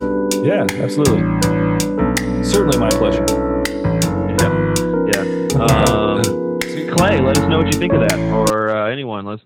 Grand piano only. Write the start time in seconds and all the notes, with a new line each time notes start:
1.06 A1
1.43 A1
1.99 B1
3.84 A1
4.03 F#1
4.40 G#1
5.50 C#2
5.69 C#2
6.99 F#1
7.36 F#1
7.91 A1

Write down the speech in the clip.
Yeah, absolutely. Certainly my pleasure. Yeah, yeah. Um, So- Clay, let us know what you think of that, or uh, anyone, let us